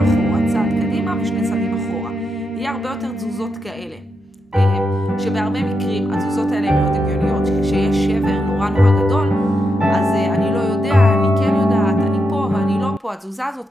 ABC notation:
X:1
M:4/4
L:1/8
Q:1/4=56
K:Gm
V:1 name="Harp"
z8 | [K:G] [Bgb]3 [Aa] [Gdg]3 [Aa] | [Bb]2 [Aea]2 [e^c'e']4 |]
V:2 name="Harp"
[G,,G,B,D]8 | [K:G] G,, [G,B,D] [G,B,D] [G,B,D] D,, [G,B,D] [G,B,D] [G,B,D] | G,, [G,A,^C] [G,A,C] [G,A,C] G,, [G,A,C] [G,A,C] [G,A,C] |]
V:3 name="Cello"
B,6 z2 | [K:G] z8 | z8 |]